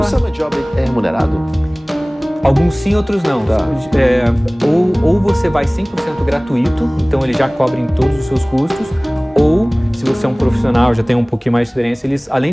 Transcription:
Already playing: A#2 G#3 A#3 A#4
0.17 kick, closed hi-hat
0.40 closed hi-hat
0.52 A#4, snare, clap, closed hi-hat
0.73 kick
0.85 A#3, closed hi-hat
1.19 D#2 D#3, kick, closed hi-hat
1.53 kick, closed hi-hat
1.76 closed hi-hat
1.88 D4, snare, clap, closed hi-hat
2.22 D#4, closed hi-hat
2.43 D2, kick
2.56 A#1 G4, kick, snare, closed hi-hat
2.90 kick, closed hi-hat
3.13 closed hi-hat
3.24 G4, snare, clap, closed hi-hat
3.46 kick
3.58 C2 D#4, closed hi-hat
3.92 A#1 A#2, kick, closed hi-hat
4.26 G#1, kick, closed hi-hat
4.48 closed hi-hat
4.60 G#3, snare, clap, closed hi-hat
4.94 G#1 A#3, kick, closed hi-hat
5.28 G1 A#4, kick, closed hi-hat
5.63 kick, closed hi-hat
5.85 closed hi-hat
5.97 A#4, snare, clap, closed hi-hat
6.19 kick
6.30 A#3, closed hi-hat
6.64 D#2 D#3, kick, closed hi-hat
6.99 kick, closed hi-hat
7.21 closed hi-hat
7.33 D4, snare, clap, closed hi-hat
7.67 D#4, closed hi-hat
7.89 D2, kick
8.01 A#1 G4, kick, snare, closed hi-hat
8.36 kick, closed hi-hat
8.58 closed hi-hat
8.70 G4, snare, clap, closed hi-hat
8.91 kick
9.04 C2 D#4, closed hi-hat
9.38 A#1 A#2, kick, closed hi-hat
9.72 G#1, kick, closed hi-hat
9.94 closed hi-hat
10.06 G#3, snare, clap, closed hi-hat
10.39 G#1 A#3, kick, snare, closed hi-hat
10.74 kick, snare

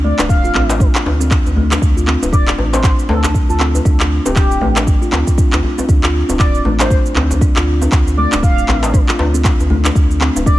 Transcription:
Already playing: D2
0.04 A3 D5
0.19 D1 D4, clap, djembe tone, cabasa
0.29 F5, kick, cabasa
0.44 F4, cabasa
0.55 A1 C4, clap, djembe tone, djembe bass
0.69 djembe slap, cabasa
0.80 D4, kick, cabasa
0.95 clap, cabasa
1.06 D2, djembe slap, djembe tone
1.20 C4, cabasa
1.31 D4, kick, clap, cabasa
1.46 D2, djembe tone, cabasa
1.56 A3, djembe bass
1.71 D4, clap, djembe tone, cabasa
1.82 D2, kick, cabasa
1.97 F4, cabasa
2.07 C4, clap
2.22 D1, djembe tone, cabasa
2.33 D4 D5, kick, cabasa
2.48 clap, cabasa
2.58 A1, djembe tone
2.73 C4 C5, djembe slap, cabasa
2.84 D4, kick, clap, cabasa
2.99 cabasa
3.09 D2 A3 A4, djembe slap, djembe tone, djembe bass
3.24 D4, clap, djembe tone, djembe bass, cabasa
3.34 kick, cabasa
3.49 D2 F4 A4, cabasa
3.60 C4, clap
3.75 djembe tone, cabasa
3.85 D2 D4, kick, cabasa
4.00 clap, cabasa
4.25 D1 C4 G4, djembe tone, cabasa
4.36 D4, kick, clap, cabasa
4.51 cabasa
4.61 A1 A3, djembe tone, djembe bass
4.76 D4, clap, djembe slap, cabasa
4.87 kick, cabasa
5.02 F4, cabasa
5.12 D2 C4, clap, djembe slap, djembe tone
5.27 kick, cabasa
5.38 D4, kick, cabasa
5.53 D2, clap, djembe tone, cabasa
5.63 djembe bass
5.78 C4, djembe tone, cabasa
5.89 D2 D4, kick, cabasa
6.04 F4, clap, cabasa
6.29 D1 C4, djembe tone, cabasa
6.39 D4 D5, kick, clap, cabasa
6.55 cabasa
6.65 A1 A3, djembe tone
6.80 D4 C5, clap, djembe slap, cabasa
6.90 kick, cabasa
7.06 cabasa
7.15 D2 C4, clap, djembe slap, djembe tone, djembe bass
7.31 djembe tone, djembe bass, cabasa
7.41 D4, kick, cabasa
7.56 D2 F4, clap, cabasa
7.81 C4, djembe tone, cabasa
7.92 D2 D4, kick, clap, cabasa
8.07 cabasa
8.17 A3 D5
8.32 D1 D4, clap, djembe tone, cabasa
8.43 F5, kick, cabasa
8.58 cabasa
8.68 A1 C4, clap, djembe tone, djembe bass
8.83 djembe slap, cabasa
8.94 D4, kick, cabasa
9.09 F4, clap, cabasa
9.19 D2, djembe slap, djembe tone
9.34 C4, cabasa
9.45 D4, kick, clap, cabasa
9.60 D2, djembe tone, cabasa
9.70 A3, djembe bass
9.85 D4, clap, djembe tone, cabasa
9.95 D2, kick, cabasa
10.11 cabasa
10.21 C4, clap
10.36 D1, djembe tone, cabasa
10.46 D4 D5, kick, cabasa

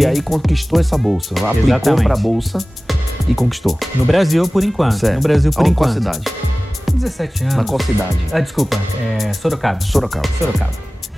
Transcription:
0.00 udu, shaker
0.15 shaker
0.32 shaker
0.45 kick
0.63 shaker
0.75 kick, shaker
0.93 shaker
1.23 shaker
1.37 snare, shaker
1.53 kick, shaker
1.68 udu
1.84 shaker
1.97 kick, shaker
2.15 shaker
2.45 udu, shaker
2.60 shaker
2.77 shaker
2.89 kick, snare
3.07 shaker
3.20 kick, shaker
3.38 shaker
3.69 shaker
3.82 snare, shaker
3.99 udu, shaker
4.30 shaker
4.44 shaker
4.61 shaker
4.90 udu, shaker
5.05 shaker
5.22 shaker
5.35 kick
5.52 shaker
5.65 kick, shaker
5.83 shaker
6.13 shaker
6.26 snare, shaker
6.43 kick, shaker
6.57 udu
6.75 shaker
6.88 kick, shaker
7.06 shaker
7.35 udu, shaker
7.50 shaker
7.67 shaker
7.80 kick, snare
7.98 shaker
8.10 kick, shaker
8.28 shaker
8.59 shaker
8.72 snare, shaker
8.88 udu, shaker
9.20 shaker
9.34 shaker
9.50 shaker
9.79 udu, shaker
9.94 shaker
10.11 shaker
10.24 kick, snare
10.42 shaker
10.55 kick, shaker
10.73 shaker
11.03 shaker

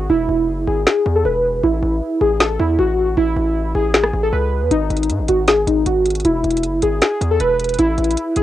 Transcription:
0.09 E1 E4
0.29 E1
0.48 F#1
0.67 G#1 G#4
0.87 G#4, snare
1.06 E2
1.15 A4
1.25 E1 B4
1.63 A1 E4
1.83 A1
2.21 A1 G#4
2.40 A4, snare
2.60 E2 E4
2.79 A1 F#4
3.17 A1 E4
3.36 A1
3.75 A1 G#4
3.94 G#4, snare
4.04 cross-stick
4.13 A1
4.23 A4
4.33 C#2 B4
4.61 E2
4.71 G#1 D#4, closed hi-hat
4.90 G#1, closed hi-hat
4.97 closed hi-hat
5.03 closed hi-hat
5.09 G#2, closed hi-hat
5.19 G#1
5.28 G#1 F#4, closed hi-hat
5.48 G#4, snare, closed hi-hat
5.67 G#1 D#4, closed hi-hat
5.86 G#1 F#4, closed hi-hat
6.06 closed hi-hat, open hi-hat
6.10 closed hi-hat
6.15 closed hi-hat
6.20 closed hi-hat
6.25 E1 E4, closed hi-hat
6.44 E1, closed hi-hat
6.51 closed hi-hat
6.57 closed hi-hat
6.63 F#1, closed hi-hat
6.82 G#1 G#4, closed hi-hat
7.02 G#4, snare, closed hi-hat
7.21 E2, closed hi-hat
7.31 A4
7.40 E1 B4, closed hi-hat
7.60 closed hi-hat
7.64 closed hi-hat
7.69 closed hi-hat
7.74 closed hi-hat
7.79 A1 E4, closed hi-hat
7.98 A1, closed hi-hat
8.04 closed hi-hat
8.11 closed hi-hat
8.17 closed hi-hat
8.36 A1 G#4, closed hi-hat

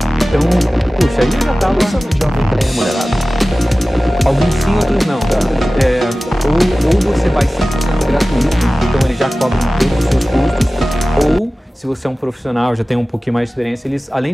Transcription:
Already playing: D#1 D#3 F#3 A#3 D#4 D#5
0.01 closed hi-hat
0.21 D4 D5, snare, clap, closed hi-hat
0.31 A#1
0.41 closed hi-hat
0.51 snare, closed hi-hat
0.61 closed hi-hat
0.72 A#1
0.81 kick
0.91 F1
1.01 A#3 A#4, kick, closed hi-hat
1.21 D#1 A#3 F4 F#4 D#5
1.31 closed hi-hat
1.41 A#3 A#4, closed hi-hat
1.61 F1, closed hi-hat
1.81 snare, clap, closed hi-hat, high tom
1.91 high tom
2.01 closed hi-hat
2.11 kick, closed hi-hat, mid tom
2.21 D#1, closed hi-hat, mid tom
2.31 D#1
2.41 mid tom
2.51 D#1, mid tom
2.61 D#1 D#3 F#3 A#3 F5, kick, closed hi-hat, crash, ride
2.81 A#3 F4 F#4 D#5
2.91 closed hi-hat
3.01 closed hi-hat, ride
3.11 D#1
3.21 closed hi-hat
3.41 snare, clap, closed hi-hat, ride
3.52 A#1
3.61 closed hi-hat
3.71 kick, snare, closed hi-hat
3.81 closed hi-hat, ride
3.92 A#1
4.12 F1
4.21 kick, closed hi-hat, ride
4.41 D#1 A#3 F4 F#4 D#5
4.51 closed hi-hat
4.61 closed hi-hat, ride
4.81 F1, closed hi-hat
5.01 snare, clap, closed hi-hat, ride
5.21 D#1, closed hi-hat
5.31 D#1, closed hi-hat
5.41 closed hi-hat, ride
5.61 D#1 A#3 F4 F#4 D#5
5.81 D#1 A#4, kick, closed hi-hat, ride
6.01 A#3 F4 F#4 D#5
6.11 closed hi-hat
6.21 closed hi-hat, ride
6.31 D#1
6.41 closed hi-hat
6.61 snare, clap, closed hi-hat, ride
6.71 A#1
6.81 closed hi-hat
6.91 kick, snare, closed hi-hat
7.01 closed hi-hat, ride
7.11 A#1
7.31 F1
7.41 kick, closed hi-hat, ride
7.61 D#1 A#3 F4 F#4 D#5
7.71 closed hi-hat
7.81 closed hi-hat, ride
8.01 F1, closed hi-hat
8.21 D#1, snare, clap, closed hi-hat, ride
8.31 F#1
8.41 closed hi-hat
8.51 A#1, closed hi-hat
8.61 closed hi-hat, ride
8.71 D#1
8.81 A#3 F4 F#4 D#5
9.01 D#1 F5, kick, closed hi-hat, ride
9.21 A#3 F4 F#4 D#5
9.32 closed hi-hat
9.41 closed hi-hat, ride
9.51 D#1
9.61 closed hi-hat
9.81 snare, clap, closed hi-hat, ride
9.91 A#1
10.01 closed hi-hat
10.11 kick, snare, closed hi-hat
10.21 closed hi-hat, ride
10.31 A#1
10.52 F1
10.61 kick, closed hi-hat, ride
10.81 D#1 A#3 F4 F#4 D#5
10.91 closed hi-hat
11.01 closed hi-hat, ride
11.21 F1, closed hi-hat

